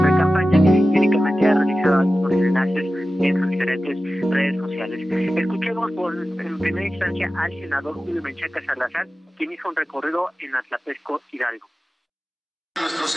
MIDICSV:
0, 0, Header, 1, 3, 480
1, 0, Start_track
1, 0, Key_signature, 6, "major"
1, 0, Tempo, 594059
1, 1492, Time_signature, 4, 2, 24, 8
1, 10295, End_track
2, 0, Start_track
2, 0, Title_t, "Muted trumpet"
2, 0, Program_c, 0, 59
2, 0, Note_on_c, 0, 66, 94
2, 504, Note_off_c, 0, 66, 0
2, 10295, End_track
3, 0, Start_track
3, 0, Title_t, "FM electric piano"
3, 0, Program_c, 1, 5
3, 0, Control_c, 1, 64, 127
3, 0, Note_on_c, 1, 42, 72
3, 0, Note_on_c, 1, 51, 71
3, 0, Note_on_c, 1, 54, 66
3, 0, Note_on_c, 1, 59, 64
3, 0, Note_on_c, 1, 61, 68
3, 0, Note_on_c, 1, 66, 82
3, 296, Note_off_c, 1, 42, 0
3, 297, Note_off_c, 1, 51, 0
3, 298, Note_off_c, 1, 54, 0
3, 299, Note_off_c, 1, 59, 0
3, 300, Note_off_c, 1, 61, 0
3, 301, Note_off_c, 1, 66, 0
3, 421, Note_on_c, 1, 42, 94
3, 424, Note_on_c, 1, 51, 82
3, 425, Note_on_c, 1, 54, 82
3, 427, Note_on_c, 1, 59, 84
3, 429, Note_on_c, 1, 61, 84
3, 431, Note_on_c, 1, 63, 104
3, 524, Note_off_c, 1, 61, 0
3, 529, Note_on_c, 1, 56, 97
3, 531, Note_off_c, 1, 42, 0
3, 532, Note_off_c, 1, 51, 0
3, 533, Note_off_c, 1, 54, 0
3, 534, Note_off_c, 1, 59, 0
3, 534, Note_on_c, 1, 61, 93
3, 536, Note_off_c, 1, 63, 0
3, 539, Note_on_c, 1, 66, 112
3, 544, Control_c, 1, 64, 0
3, 703, Control_c, 1, 64, 127
3, 728, Note_off_c, 1, 56, 0
3, 730, Note_off_c, 1, 61, 0
3, 733, Note_off_c, 1, 66, 0
3, 771, Note_on_c, 1, 56, 89
3, 775, Note_on_c, 1, 61, 81
3, 775, Note_on_c, 1, 82, 72
3, 780, Note_on_c, 1, 66, 100
3, 997, Note_off_c, 1, 82, 0
3, 1014, Note_on_c, 1, 80, 76
3, 1048, Note_off_c, 1, 56, 0
3, 1050, Note_off_c, 1, 61, 0
3, 1053, Note_off_c, 1, 66, 0
3, 1141, Note_on_c, 1, 56, 90
3, 1145, Note_on_c, 1, 61, 82
3, 1150, Note_on_c, 1, 66, 97
3, 1236, Note_off_c, 1, 80, 0
3, 1255, Note_on_c, 1, 78, 72
3, 1413, Note_off_c, 1, 56, 0
3, 1415, Note_off_c, 1, 61, 0
3, 1417, Note_off_c, 1, 66, 0
3, 1477, Note_off_c, 1, 78, 0
3, 1489, Note_on_c, 1, 54, 80
3, 1493, Note_on_c, 1, 61, 74
3, 1496, Note_on_c, 1, 65, 73
3, 1499, Note_on_c, 1, 70, 89
3, 1502, Control_c, 1, 64, 0
3, 1638, Control_c, 1, 64, 127
3, 1768, Note_off_c, 1, 54, 0
3, 1769, Note_off_c, 1, 61, 0
3, 1771, Note_off_c, 1, 65, 0
3, 1773, Note_off_c, 1, 70, 0
3, 1862, Note_on_c, 1, 54, 80
3, 1865, Note_on_c, 1, 61, 72
3, 1868, Note_on_c, 1, 65, 68
3, 1871, Note_on_c, 1, 70, 85
3, 2403, Note_off_c, 1, 54, 0
3, 2405, Note_off_c, 1, 61, 0
3, 2406, Note_off_c, 1, 65, 0
3, 2408, Note_off_c, 1, 70, 0
3, 2581, Note_on_c, 1, 54, 79
3, 2584, Note_on_c, 1, 61, 74
3, 2587, Note_on_c, 1, 65, 71
3, 2591, Note_on_c, 1, 70, 81
3, 3212, Note_off_c, 1, 54, 0
3, 3214, Note_off_c, 1, 61, 0
3, 3215, Note_off_c, 1, 65, 0
3, 3217, Note_off_c, 1, 70, 0
3, 3408, Note_on_c, 1, 54, 80
3, 3412, Note_on_c, 1, 58, 75
3, 3414, Note_on_c, 1, 63, 70
3, 3417, Note_on_c, 1, 70, 90
3, 3422, Control_c, 1, 64, 0
3, 3582, Control_c, 1, 64, 127
3, 3964, Note_off_c, 1, 54, 0
3, 3966, Note_off_c, 1, 58, 0
3, 3967, Note_off_c, 1, 63, 0
3, 3968, Note_off_c, 1, 70, 0
3, 4127, Note_on_c, 1, 54, 79
3, 4130, Note_on_c, 1, 58, 73
3, 4134, Note_on_c, 1, 63, 74
3, 4137, Note_on_c, 1, 70, 90
3, 4230, Note_off_c, 1, 54, 0
3, 4232, Note_off_c, 1, 58, 0
3, 4233, Note_off_c, 1, 63, 0
3, 4235, Note_off_c, 1, 70, 0
3, 4259, Note_on_c, 1, 54, 83
3, 4263, Note_on_c, 1, 58, 71
3, 4266, Note_on_c, 1, 63, 76
3, 4269, Note_on_c, 1, 70, 92
3, 4990, Note_off_c, 1, 54, 0
3, 4992, Note_off_c, 1, 58, 0
3, 4993, Note_off_c, 1, 63, 0
3, 4995, Note_off_c, 1, 70, 0
3, 5328, Note_on_c, 1, 42, 82
3, 5330, Note_on_c, 1, 56, 73
3, 5333, Note_on_c, 1, 61, 74
3, 5335, Note_on_c, 1, 65, 70
3, 5337, Note_on_c, 1, 70, 84
3, 5345, Control_c, 1, 64, 0
3, 5499, Control_c, 1, 64, 127
3, 5607, Note_off_c, 1, 42, 0
3, 5608, Note_off_c, 1, 56, 0
3, 5610, Note_off_c, 1, 61, 0
3, 5610, Note_off_c, 1, 65, 0
3, 5611, Note_off_c, 1, 70, 0
3, 5699, Note_on_c, 1, 42, 76
3, 5702, Note_on_c, 1, 56, 71
3, 5704, Note_on_c, 1, 61, 72
3, 5707, Note_on_c, 1, 65, 65
3, 5709, Note_on_c, 1, 70, 84
3, 6242, Note_off_c, 1, 42, 0
3, 6243, Note_off_c, 1, 56, 0
3, 6244, Note_off_c, 1, 61, 0
3, 6246, Note_off_c, 1, 65, 0
3, 6247, Note_off_c, 1, 70, 0
3, 6420, Note_on_c, 1, 42, 72
3, 6422, Note_on_c, 1, 56, 71
3, 6424, Note_on_c, 1, 61, 73
3, 6426, Note_on_c, 1, 65, 75
3, 6428, Note_on_c, 1, 70, 81
3, 7052, Note_off_c, 1, 42, 0
3, 7053, Note_off_c, 1, 56, 0
3, 7054, Note_off_c, 1, 61, 0
3, 7055, Note_off_c, 1, 65, 0
3, 7056, Note_off_c, 1, 70, 0
3, 7247, Note_on_c, 1, 54, 82
3, 7251, Note_on_c, 1, 61, 74
3, 7254, Note_on_c, 1, 63, 71
3, 7257, Note_on_c, 1, 71, 86
3, 7261, Control_c, 1, 64, 0
3, 7383, Control_c, 1, 64, 127
3, 7803, Note_off_c, 1, 54, 0
3, 7805, Note_off_c, 1, 61, 0
3, 7807, Note_off_c, 1, 63, 0
3, 7808, Note_off_c, 1, 71, 0
3, 7969, Note_on_c, 1, 54, 75
3, 7973, Note_on_c, 1, 61, 66
3, 7976, Note_on_c, 1, 63, 70
3, 7980, Note_on_c, 1, 70, 80
3, 8071, Note_off_c, 1, 54, 0
3, 8073, Note_off_c, 1, 61, 0
3, 8075, Note_off_c, 1, 63, 0
3, 8076, Note_off_c, 1, 70, 0
3, 8102, Note_on_c, 1, 54, 78
3, 8105, Note_on_c, 1, 61, 73
3, 8108, Note_on_c, 1, 63, 74
3, 8111, Note_on_c, 1, 71, 87
3, 8831, Note_off_c, 1, 54, 0
3, 8833, Note_off_c, 1, 61, 0
3, 8835, Note_off_c, 1, 63, 0
3, 8836, Note_off_c, 1, 71, 0
3, 9183, Control_c, 1, 64, 0
3, 10295, End_track
0, 0, End_of_file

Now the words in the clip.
pre-campaña y únicamente ha realizado algunos enlaces en sus diferentes redes sociales. Escuchemos por en primera instancia al senador Julio Menchaca Salazar, quien hizo un recorrido en Atlapesco Hidalgo nuestros